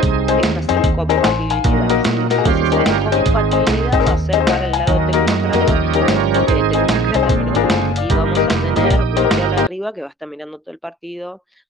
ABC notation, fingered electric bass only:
X:1
M:4/4
L:1/8
Q:"Swing" 1/4=149
K:Ebdor
V:1 name="Fingered electric bass" clef=bass
C,,2 E,, F,, E,,2 =A,,,2 | B,,,2 B,,2 E,,2 =G,,,2 | A,,,2 C,, A,,, E,,2 C,,2 | E,,2 G,, F,, E,,2 =G,,,2 |
A,,,2 B,,, C,, B,,, A,,, G,,,2 | =G,,,2 F,,, G,,, B,,,2 G,,,2 |]